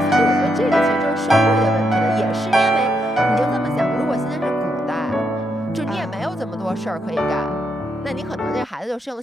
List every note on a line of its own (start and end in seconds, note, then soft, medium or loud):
0.00 1.29 G1 medium
0.00 1.29 G2 medium
0.00 0.21 E3 medium
0.00 0.29 D4 medium
0.00 0.73 E4 medium
0.00 1.35 D5 loud
0.00 0.72 E5 loud
0.00 0.12 G5 loud
0.12 0.37 B3 medium
0.12 0.73 F#5 loud
0.29 0.53 D4 medium
0.44 0.67 E3 medium
0.59 0.82 D4 medium
0.72 0.97 E4 medium
0.72 1.29 G4 medium
0.72 1.29 B4 medium
0.72 1.30 E5 loud
0.88 1.03 D4 medium
1.03 1.26 E4 medium
1.18 1.33 D4 medium
1.30 3.13 A1 medium
1.30 3.14 A2 medium
1.30 1.89 C#5 medium
1.30 1.88 E5 loud
1.30 1.92 G5 loud
1.48 1.72 A4 medium
1.63 1.87 E4 medium
1.77 2.02 A3 medium
1.91 2.17 C#4 medium
1.91 2.54 F#5 medium
2.08 2.33 E4 medium
2.24 2.48 A3 medium
2.40 2.65 E4 medium
2.53 2.80 A4 medium
2.53 3.14 C#5 medium
2.53 3.14 E5 medium
2.53 3.17 G5 loud
2.71 2.87 G4 soft
2.87 3.12 A4 soft
3.02 3.18 E4 medium
3.16 5.09 B1 medium
3.16 3.76 B4 medium
3.16 3.76 D5 medium
3.16 3.79 F#5 loud
3.32 3.58 D4 medium
3.48 3.74 B3 medium
3.64 3.89 D3 soft
3.79 4.06 F#3 soft
3.79 4.43 E5 medium
3.95 4.21 B3 medium
4.11 4.37 D3 soft
4.26 4.53 B3 soft
4.42 4.71 D4 medium
4.42 5.08 F#4 medium
4.42 5.09 B4 medium
4.42 5.12 D5 medium
4.62 4.78 C#4 soft
4.78 5.06 D4 soft
4.96 5.14 B3 soft
5.08 7.12 A2 medium
5.12 7.14 A1 soft
5.12 5.30 E4 medium
5.12 6.48 A4 medium
5.12 6.51 C#5 medium
5.32 5.59 E4 soft
5.50 5.77 A3 soft
5.67 5.94 E3 soft
5.83 6.11 E4 soft
6.01 6.29 A3 soft
6.18 6.46 E3 soft
6.37 6.63 E4 soft
6.53 6.80 A3 soft
6.70 6.87 G3 soft
6.86 7.12 E4 soft
7.02 7.18 A3 soft
7.17 8.64 D2 medium
7.17 8.36 F#4 medium
7.17 8.36 A4 medium
7.17 8.40 D5 medium
7.49 7.98 F#3 soft
7.80 8.29 A2 soft
8.10 8.59 F#3 soft
8.39 8.64 A2 soft
8.39 8.64 D4 soft
8.39 8.64 F#4 medium
8.39 8.64 A4 medium